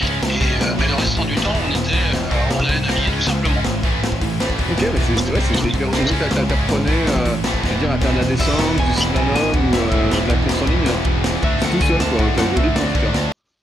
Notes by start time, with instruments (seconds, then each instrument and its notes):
0.03 picked electric bass C#2, distorted electric guitar C#3 G#3 C#4 E4, kick, open hi-hat
0.21 picked electric bass C#2, distorted electric guitar C#3 G#3, snare
0.40 picked electric bass C#2, distorted electric guitar C#3 G#3 C#4, kick, open hi-hat
0.60 picked electric bass B1, distorted electric guitar C#3 G#3, snare
0.77 picked electric bass A1, distorted electric guitar A2 E3 A3 C#4 E4, kick, open hi-hat
0.97 picked electric bass A1, distorted electric guitar A2 E3, snare
1.07 kick
1.17 picked electric bass A1, distorted electric guitar A2 E3, kick, open hi-hat
1.35 picked electric bass A1, distorted electric guitar A2 E3 A3, snare
1.46 kick
1.54 picked electric bass E1, distorted electric guitar E2 B2 E3 G#3 B3 E4, kick, open hi-hat
1.73 picked electric bass E1, distorted electric guitar E2 B2, snare
1.93 picked electric bass E1, distorted electric guitar E2 B2 E3, kick, open hi-hat
2.11 picked electric bass E1, distorted electric guitar E2 B2, snare
2.30 picked electric bass C2, distorted electric guitar C3 G3 C4, kick, open hi-hat
2.35 distorted electric guitar E4
2.49 distorted electric guitar C3 G3, snare
2.60 kick
2.69 picked electric bass C2, distorted electric guitar C3 G3, kick, open hi-hat
2.88 picked electric bass C2, distorted electric guitar C3 G3 C4, snare
2.98 kick
3.06 picked electric bass C#2, distorted electric guitar C#3 G#3 C#4 E4, kick, open hi-hat
3.26 picked electric bass C#2, distorted electric guitar C#3 G#3, snare
3.45 picked electric bass C#2, distorted electric guitar C#3 G#3 C#4, kick, open hi-hat
3.65 picked electric bass G#1, distorted electric guitar C#3 G#3, snare
3.83 picked electric bass A1, distorted electric guitar A2 E3 A3 C#4 E4, kick, open hi-hat
4.03 picked electric bass A1, distorted electric guitar A2 E3, snare
4.12 kick
4.21 picked electric bass A1, distorted electric guitar A2 E3, kick, open hi-hat
4.40 picked electric bass A1, distorted electric guitar A2 E3 A3, snare
4.50 kick
4.58 picked electric bass E1, distorted electric guitar E2 B2 E3 G#3 B3 E4, kick, open hi-hat
4.78 picked electric bass E1, distorted electric guitar E2 B2, snare
4.96 picked electric bass E1, distorted electric guitar E2 B2 E3, kick, open hi-hat
5.17 picked electric bass E1, distorted electric guitar E2 B2, snare
5.34 picked electric bass C2, distorted electric guitar C3 G3 C4 E4, kick, open hi-hat
5.54 distorted electric guitar C3 G3, snare
5.64 kick
5.74 picked electric bass C2, distorted electric guitar C3 G3, kick, open hi-hat
5.93 picked electric bass C2, distorted electric guitar C3 G3 C4, snare
6.02 kick
6.10 picked electric bass C#2, distorted electric guitar C#3 G#3 C#4 E4, kick, open hi-hat
6.31 picked electric bass C#2, distorted electric guitar C#3 G#3, snare
6.49 picked electric bass C#2, distorted electric guitar C#3 G#3 C#4, kick, open hi-hat
6.68 picked electric bass G#1, distorted electric guitar C#3 G#3, snare
6.86 picked electric bass A1, distorted electric guitar A2 E3 A3 C#4 E4, kick, open hi-hat
7.06 picked electric bass A1, distorted electric guitar A2 E3, snare
7.16 kick
7.26 picked electric bass A1, distorted electric guitar A2 E3, kick, open hi-hat
7.44 picked electric bass A1, distorted electric guitar A2 E3 A3, snare
7.54 kick
7.62 picked electric bass E1, distorted electric guitar E2 B2 E3 G#3 B3 E4, kick, snare
7.82 picked electric bass E1, distorted electric guitar E2 B2
8.01 picked electric bass E1, distorted electric guitar E2 B2 E3, kick, snare
8.20 picked electric bass E1, distorted electric guitar E2 B2, snare
8.38 picked electric bass E1, distorted electric guitar E2 B2 E3 G#3 B3 E4, lead electric guitar E5, kick, crash
8.59 picked electric bass E1, distorted electric guitar E3 G#3 B3 E4, lead electric guitar F#5, snare
8.77 picked electric bass E1, distorted electric guitar E3 G#3 B3 E4, lead electric guitar G#5, kick, ride
8.96 picked electric bass E1, distorted electric guitar E3 G#3 B3 E4, lead electric guitar B5, snare
9.15 picked electric bass B1, distorted electric guitar E2 B2 E3 G#3 B3 E4, lead electric guitar G#5, kick, ride
9.34 picked electric bass A1, distorted electric guitar E3 G#3 B3 E4, lead electric guitar G#5, snare
9.52 picked electric bass E1, distorted electric guitar E3 G#3 B3 E4, lead electric guitar F#5, kick, ride
9.71 picked electric bass E1, distorted electric guitar E3 G#3 B3 E4, lead electric guitar E5, snare
9.90 picked electric bass E1, distorted electric guitar E2 B2 E3 G#3 B3 E4, kick, ride
10.10 picked electric bass E1, distorted electric guitar E3 G#3 B3 E4, snare
10.29 picked electric bass E1, distorted electric guitar E3 G#3 B3 E4, kick, ride
10.49 picked electric bass E1, distorted electric guitar E3 G#3 B3 E4, snare
10.66 picked electric bass E1, distorted electric guitar E2 B2 E3 G#3 B3 E4, kick, ride
10.86 picked electric bass E1, distorted electric guitar E3 G#3 B3 E4, snare
11.04 picked electric bass E1, distorted electric guitar E3 G#3 B3 E4, kick, ride
11.24 distorted electric guitar E3 G#3 B3 E4, snare
11.42 picked electric bass D2, distorted electric guitar D3 A3 D4 F#4, lead electric guitar E5, kick, ride
11.61 picked electric bass D2, distorted electric guitar D3 A3 D4 F#4, lead electric guitar F#5, snare
11.81 picked electric bass D2, distorted electric guitar D3 A3 D4 F#4, lead electric guitar G#5, kick, ride
12.00 picked electric bass D2, distorted electric guitar D3 A3 D4 F#4, lead electric guitar A5, snare
12.18 picked electric bass A2, distorted electric guitar D3 A3 D4 F#4, lead electric guitar F#5, kick, ride
12.38 picked electric bass F#2, distorted electric guitar D3 A3 D4 F#4, lead electric guitar F#5, snare
12.56 picked electric bass D2, distorted electric guitar D3 A3 D4 F#4, lead electric guitar E5, kick, ride
12.75 picked electric bass D2, distorted electric guitar D3 A3 D4 F#4, lead electric guitar D5, snare
12.94 picked electric bass D2, distorted electric guitar D3 A3 D4 F#4, kick, ride
13.13 picked electric bass D2, distorted electric guitar D3 A3 D4 F#4, snare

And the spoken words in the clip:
Et euh, mais le restant du temps, on était, euh, on allait naviguer tout simplement. Ok, mais c'est ouais, c'est hyper. Et donc t'apprenais, euh, je veux dire, à faire de la descente, du slalom ou de la course en ligne tout, seul, quoi, au début en tout cas?